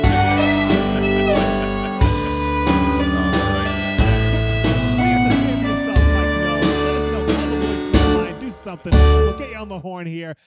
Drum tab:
CC |x-----|------|------|------|
RD |--x-x-|x-x-xx|x-x-x-|x-x-xx|
SD |--o-o-|--o-o-|--o-o-|--o-o-|
BD |o-----|o-----|o-----|o-----|

CC |---x--|
RD |------|
SD |o-----|
BD |o--o--|